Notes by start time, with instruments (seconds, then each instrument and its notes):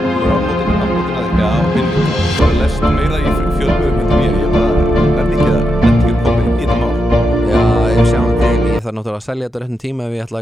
Already playing: ambient pad F3 C4 G#4 C5, french horn section G#3 C4, violin section F4 C5, felt piano G#5 G#6, reverse cymbal
0.03 cello section F2, viola section C3, synth arpeggio sound C4
0.24 double bass section F1, cello section F2, synth arpeggio sound F3, viola section G#3, taiko
0.46 cello section F2, viola section F3, synth arpeggio sound G#3
0.67 double bass section F1, cello section F2, synth arpeggio sound F3, viola section G#3, taiko
0.89 cello section F2, viola section F3, synth arpeggio sound C4
1.32 cello section F2, synth arpeggio sound F3, viola section G#3, taiko
1.53 double bass section F1, cello section F2, viola section F3, synth arpeggio sound G#3, taiko mid
1.74 cello section F2, viola section C3, synth arpeggio sound G#3, taiko high
1.95 double bass section F1, cello section F2, synth arpeggio sound F3, viola section G#3, taiko mid
2.16 cello section F2, viola section F3, synth arpeggio sound G#3, taiko low
2.38 detuned saw bass D1, double bass section D2, cello section D2, trombone section D3 A3, synth arpeggio sound D3, ambient pad F3 A3 A4 D5, viola section A3, french horn section D4 F4, violin section F4 D5, taiko, sub drop
2.61 synth arpeggio sound A3
2.81 double bass section D2, cello section D2, viola section A3, synth arpeggio sound D4, violin section F4 D5, felt piano E6, taiko low
3.04 synth arpeggio sound D3, taiko
3.24 double bass section D2, cello section D2, viola section A3, synth arpeggio sound A3, violin section F4 D5
3.47 synth arpeggio sound F3
3.66 double bass section D2, cello section D2, synth arpeggio sound D3, viola section A3, violin section F4 D5, taiko
3.90 synth arpeggio sound F3
4.10 double bass section D2, cello section D2, synth arpeggio sound D3, viola section A3, violin section F4 D5, taiko
4.33 synth arpeggio sound D4
4.53 cello section D2, double bass section D2, viola section A3, synth arpeggio sound D4, violin section F4 D5
4.75 synth arpeggio sound D3, taiko
4.96 double bass section D2, cello section D2, viola section A3, synth arpeggio sound A3, violin section F4 D5
5.19 synth arpeggio sound A3
5.38 double bass section D2, cello section D2, synth arpeggio sound D3, viola section A3, violin section F4 D5
5.81 double bass section A#1, detuned saw bass A#1, cello section A#2, trombone section D3 A#3, ambient pad F3 D4 A#4 D5, viola section A#3, synth arpeggio sound A#3, french horn section D4 F4, violin section F4 D5, taiko
6.04 synth arpeggio sound F4
6.25 double bass section A#1, cello section A#2, viola section A#3, violin section F4 D5, synth arpeggio sound A#4, taiko low
6.47 synth arpeggio sound A#3, taiko
6.68 double bass section A#1, cello section A#2, viola section A#3, synth arpeggio sound F4, violin section F4 D5
6.90 synth arpeggio sound D4
7.10 double bass section A#1, cello section A#2, viola section A#3, synth arpeggio sound A#3, violin section F4 D5, taiko
7.33 synth arpeggio sound D4
7.53 double bass section A#1, cello section A#2, viola section A#3, synth arpeggio sound A#3, violin section F4 D5, taiko
7.75 synth arpeggio sound A#4
7.96 double bass section A#1, cello section A#2, viola section A#3, violin section F4 D5, synth arpeggio sound A#4
8.18 synth arpeggio sound A#3, taiko
8.39 double bass section A#1, cello section A#2, viola section A#3, synth arpeggio sound F4, violin section F4 D5
8.62 synth arpeggio sound F4